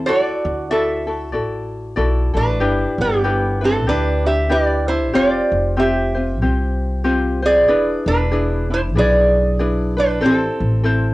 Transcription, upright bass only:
0.07 0.31 D2 medium
0.45 1.34 D2 medium
1.34 1.97 A1 medium
1.97 2.31 B1 medium
2.35 2.60 A1 medium
2.60 2.85 G1 loud
2.98 3.87 G1 medium
3.87 5.14 D2 medium
5.14 5.38 F1 loud
5.52 6.41 F1 medium
6.41 7.68 C2 medium
7.68 7.93 E1 medium
8.06 8.95 E1 medium
8.95 10.22 B1 medium
10.22 10.47 A1 medium
10.60 11.14 A1 medium

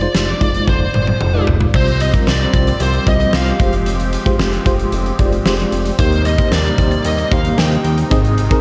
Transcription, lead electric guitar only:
0.00 0.64 D5 medium
0.69 1.44 C5 medium
1.76 2.02 C5 medium
2.02 2.09 D#5 medium
2.29 2.82 D5 medium
2.82 3.06 C5 medium
3.09 3.35 D#5 medium
3.35 3.71 F5 medium
6.00 6.26 C5 medium
6.26 6.52 D#5 medium
6.53 7.05 D5 medium
7.06 7.30 D#5 loud
7.32 7.59 F5 medium
7.59 7.96 G5 medium

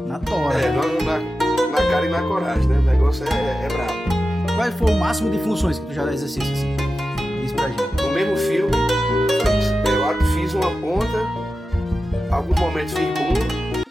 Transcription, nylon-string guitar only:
0.00 0.20 F3 medium
0.00 0.14 F4 soft
0.00 0.15 A#4 soft
0.00 0.15 D5 soft
0.21 0.98 D#3 medium
0.60 1.24 D#4 soft
0.60 1.24 F4 soft
0.60 1.24 F#4 soft
1.01 1.76 A#3 medium
1.40 1.71 D#4 soft
1.40 1.71 F4 soft
1.40 1.71 F#4 soft
1.78 2.53 F3 medium
2.16 2.78 D#4 soft
2.16 2.78 F4 soft
2.16 2.78 A4 soft
2.57 3.30 C3 medium
2.93 3.24 D#4 soft
2.93 3.23 F4 soft
2.93 3.23 A4 medium
3.31 4.05 A#3 medium
3.69 4.29 G#4 soft
3.69 4.29 A#4 soft
3.69 4.30 D5 soft
4.05 4.80 F3 medium
4.44 4.75 G#4 soft
4.44 4.75 A#4 soft
4.44 4.75 D5 soft
4.82 5.57 D#3 medium
5.21 5.83 D#4 soft
5.21 5.83 F#4 soft
5.21 5.84 A#4 soft
5.61 6.36 A#3 medium
5.98 6.29 D#4 soft
5.98 6.30 F#4 soft
5.98 6.30 A#4 soft
6.38 7.14 C#3 medium
6.77 7.39 C#4 soft
6.77 7.40 F4 soft
6.77 7.40 G#4 soft
7.18 7.92 G#3 medium
7.54 7.85 C#4 soft
7.54 7.86 F4 soft
7.54 7.86 G#4 soft
7.95 8.68 D#3 medium
8.33 8.93 A#3 soft
8.33 8.94 D#4 soft
8.33 8.94 G4 soft
8.71 9.43 A#2 medium
9.09 9.38 A#3 soft
9.09 9.38 D#4 soft
9.09 9.39 G4 soft
9.46 10.18 G#3 medium
9.84 10.44 D#4 soft
9.84 10.44 G#4 soft
9.84 10.44 B4 medium
10.21 10.94 D#3 medium
10.59 10.89 D#4 soft
10.59 10.89 G#4 soft
10.59 10.90 B4 soft
10.97 11.71 A#3 medium
11.36 11.97 F4 soft
11.36 11.97 A#4 soft
11.36 11.98 D5 soft
11.75 12.50 F3 medium
12.12 12.44 F4 soft
12.12 12.44 A#4 soft
12.12 12.45 D5 soft
12.51 13.28 D#3 medium
12.91 13.55 D#4 soft
12.91 13.55 F#4 soft
12.91 13.55 A#4 soft
13.30 13.83 A#3 medium
13.71 13.83 D#4 soft
13.71 13.83 F#4 soft
13.71 13.83 A#4 medium

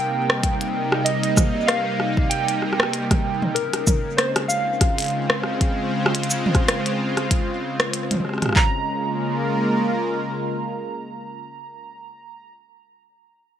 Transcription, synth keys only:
0.00 1.09 G5 loud
1.05 1.70 D#5 loud
1.67 2.32 F5 loud
2.30 3.59 G5 loud
3.55 4.20 A#4 medium
4.17 4.31 C5 medium
4.48 7.89 F5 medium
8.56 12.52 A#5 medium

